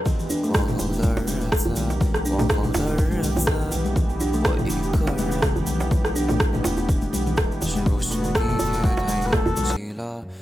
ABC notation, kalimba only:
X:1
M:4/4
L:1/16
Q:"Swing 16ths" 1/4=123
K:Em
V:1 name="Kalimba" clef=bass
E, E, D A, E E, z3 B,, B,, z2 E, z2 | E, E, D A, E E, z3 B,, B,, z2 E, z2 | E, E, D A, E E, z3 B,, B,, z2 E, z2 | E, E, D A, z E, z3 B,, B,, z2 E, z2 |
B,, B,, A, E, B, B,, z3 F, F, z2 B,, z2 |]